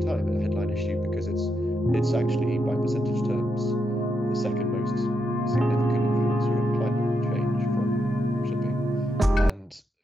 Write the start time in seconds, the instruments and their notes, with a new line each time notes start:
Already playing: tine electric piano F2 G#3 D#4 G4, ambient pad D#3 G#3 F4 C5
1.86 tine electric piano A#2 C4, ambient pad C#3
1.91 tine electric piano C#4 G#4
2.06 ambient pad A#3
5.53 tine electric piano A#2 C4
5.58 tine electric piano C#4 G#4
9.20 sub bass F1, ambient pad D#3, tine electric piano G#3 D#4 G4, kick, shaker
9.29 ambient pad C5
9.37 claves